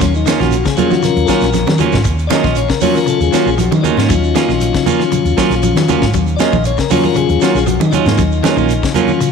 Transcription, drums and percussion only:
0.01 kick medium
0.01 snare soft
0.01 closed hi-hat medium
0.01 shekere medium
0.14 shekere soft
0.26 snare medium
0.26 closed hi-hat medium
0.26 high conga loud
0.26 shekere medium
0.39 snare soft
0.39 high conga medium
0.39 shekere soft
0.51 closed hi-hat medium
0.51 shekere medium
0.65 kick medium
0.65 snare medium
0.65 closed hi-hat soft
0.65 shekere soft
0.77 closed hi-hat medium
0.77 high conga medium
0.77 low conga medium
0.77 shekere medium
0.90 snare soft
0.90 high conga medium
0.90 shekere soft
1.03 snare soft
1.03 closed hi-hat medium
1.03 high conga medium
1.03 shekere medium
1.16 closed hi-hat soft
1.16 shekere soft
1.28 kick medium
1.28 snare medium
1.28 closed hi-hat medium
1.28 shekere medium
1.40 snare soft
1.40 closed hi-hat soft
1.40 shekere soft
1.53 snare soft
1.53 closed hi-hat medium
1.53 high conga medium
1.53 shekere medium
1.66 snare medium
1.66 high conga medium
1.66 shekere soft
1.78 closed hi-hat medium
1.78 low conga medium
1.78 shekere medium
1.92 kick medium
1.92 snare medium
1.92 low conga medium
1.92 shekere soft
2.04 kick medium
2.04 closed hi-hat medium
2.04 shekere medium
2.18 closed hi-hat soft
2.18 shekere soft
2.30 snare medium
2.30 closed hi-hat medium
2.30 high conga loud
2.30 shekere medium
2.44 kick medium
2.44 snare soft
2.44 high conga medium
2.44 shekere soft
2.55 closed hi-hat medium
2.55 shekere medium
2.69 kick medium
2.69 snare medium
2.69 shekere soft
2.81 open hi-hat medium
2.81 high conga medium
2.81 low conga medium
2.81 shekere medium
2.95 snare soft
2.95 shekere soft
3.07 closed hi-hat medium
3.07 shekere medium
3.21 closed hi-hat soft
3.21 shekere soft
3.33 snare medium
3.33 closed hi-hat medium
3.33 shekere medium
3.47 shekere soft
3.58 closed hi-hat medium
3.58 high conga medium
3.58 shekere medium
3.72 high conga medium
3.72 shekere soft
3.84 closed hi-hat medium
3.84 low conga medium
3.84 shekere medium
3.97 snare medium
3.97 high conga medium
3.97 shekere soft
4.10 kick loud
4.10 closed hi-hat medium
4.10 shekere medium
4.23 shekere soft
4.35 snare medium
4.35 closed hi-hat medium
4.35 high conga medium
4.35 shekere medium
4.49 snare soft
4.49 shekere soft
4.61 closed hi-hat medium
4.61 shekere medium
4.74 kick medium
4.74 snare medium
4.74 closed hi-hat soft
4.74 shekere soft
4.86 closed hi-hat medium
4.86 high conga medium
4.86 low conga medium
4.86 shekere medium
5.00 snare soft
5.00 shekere soft
5.12 closed hi-hat medium
5.12 high conga medium
5.12 shekere medium
5.25 closed hi-hat soft
5.25 shekere soft
5.37 kick medium
5.37 snare medium
5.37 closed hi-hat soft
5.37 shekere medium
5.51 snare soft
5.51 closed hi-hat soft
5.51 shekere soft
5.63 closed hi-hat medium
5.63 high conga medium
5.63 shekere medium
5.76 snare medium
5.76 high conga medium
5.76 shekere soft
5.88 closed hi-hat medium
5.88 low conga medium
5.88 shekere medium
6.02 kick medium
6.02 snare medium
6.02 shekere soft
6.13 kick medium
6.13 closed hi-hat medium
6.13 shekere medium
6.27 closed hi-hat soft
6.27 shekere soft
6.39 snare medium
6.39 closed hi-hat soft
6.39 high conga medium
6.39 shekere medium
6.52 kick medium
6.52 high conga medium
6.52 shekere soft
6.64 closed hi-hat medium
6.64 shekere medium
6.77 kick medium
6.77 snare medium
6.77 shekere soft
6.90 open hi-hat medium
6.90 high conga medium
6.90 low conga medium
6.90 shekere medium
7.03 high conga medium
7.03 shekere soft
7.15 closed hi-hat medium
7.15 high conga medium
7.15 shekere medium
7.29 closed hi-hat soft
7.29 shekere soft
7.41 snare medium
7.41 closed hi-hat soft
7.41 shekere medium
7.56 snare soft
7.56 shekere soft
7.67 closed hi-hat medium
7.67 high conga medium
7.67 shekere medium
7.81 high conga medium
7.81 shekere soft
7.92 closed hi-hat medium
7.92 low conga medium
7.92 shekere medium
8.05 snare medium
8.05 high conga medium
8.05 shekere soft
8.18 kick medium
8.18 closed hi-hat medium
8.18 shekere medium
8.32 shekere soft
8.44 snare medium
8.44 closed hi-hat medium
8.44 high conga loud
8.44 shekere medium
8.57 high conga medium
8.57 shekere soft
8.69 closed hi-hat medium
8.69 shekere medium
8.83 kick medium
8.83 snare medium
8.83 closed hi-hat soft
8.83 shekere soft
8.94 closed hi-hat medium
8.94 high conga medium
8.94 low conga medium
8.94 shekere medium
9.08 high conga medium
9.08 shekere soft
9.21 closed hi-hat medium
9.21 shekere medium

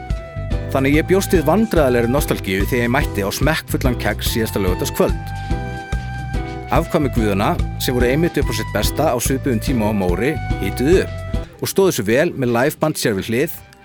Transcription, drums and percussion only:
0.10 kick loud
0.10 closed hi-hat medium
0.52 kick medium
0.52 closed hi-hat medium
0.79 closed hi-hat medium
0.94 kick medium
0.94 cross-stick loud
0.94 closed hi-hat medium
1.19 closed hi-hat soft
1.35 kick medium
1.35 closed hi-hat medium
1.77 kick loud
1.77 closed hi-hat medium
2.03 closed hi-hat medium
2.18 kick medium
2.18 closed hi-hat medium
2.45 closed hi-hat soft
2.60 kick loud
2.60 cross-stick loud
2.60 closed hi-hat medium
2.85 closed hi-hat medium
3.01 kick medium
3.01 open hi-hat medium
3.43 kick loud
3.43 closed hi-hat medium
3.85 kick medium
3.85 closed hi-hat medium
4.11 closed hi-hat medium
4.26 kick loud
4.26 cross-stick loud
4.26 closed hi-hat medium
4.52 closed hi-hat medium
4.67 kick medium
4.67 closed hi-hat medium
5.09 kick loud
5.09 closed hi-hat medium
5.36 closed hi-hat medium
5.51 kick medium
5.51 closed hi-hat medium
5.77 closed hi-hat soft
5.92 kick loud
5.92 cross-stick loud
5.92 closed hi-hat medium
6.18 closed hi-hat medium
6.34 kick medium
6.34 closed hi-hat medium
6.75 kick loud
6.75 closed hi-hat medium
7.17 kick medium
7.17 closed hi-hat medium
7.43 closed hi-hat medium
7.59 kick loud
7.59 cross-stick medium
7.59 closed hi-hat medium
7.84 closed hi-hat medium
8.00 kick medium
8.00 closed hi-hat medium
8.26 cross-stick medium
8.42 kick loud
8.42 closed hi-hat medium
8.68 closed hi-hat soft
8.84 kick medium
8.84 closed hi-hat medium
9.10 closed hi-hat soft
9.26 kick loud
9.26 cross-stick medium
9.26 closed hi-hat medium
9.52 closed hi-hat medium
9.67 kick medium
9.67 closed hi-hat medium
10.09 kick loud
10.09 closed hi-hat medium
10.50 kick medium
10.50 closed hi-hat medium
10.77 closed hi-hat medium
10.92 kick medium
10.92 cross-stick loud
10.92 closed hi-hat medium
11.18 closed hi-hat medium
11.34 kick medium
11.34 closed hi-hat medium

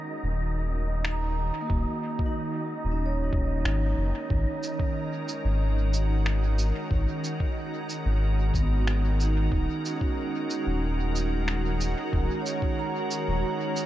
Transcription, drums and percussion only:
1.05 finger snap medium
1.70 kick loud
2.19 kick loud
3.33 kick loud
3.65 finger snap loud
4.30 kick loud
4.63 shaker soft
4.79 kick loud
5.28 shaker soft
5.94 shaker soft
6.26 finger snap medium
6.58 shaker soft
6.91 kick loud
7.24 shaker soft
7.40 kick loud
7.89 shaker soft
8.54 kick loud
8.54 shaker soft
8.87 finger snap medium
9.20 shaker soft
9.52 kick loud
9.85 shaker soft
10.01 kick loud
10.50 shaker soft
11.15 shaker medium
11.48 finger snap medium
11.81 shaker soft
12.13 kick loud
12.46 shaker medium
12.62 kick loud
13.11 shaker medium
13.76 shaker medium

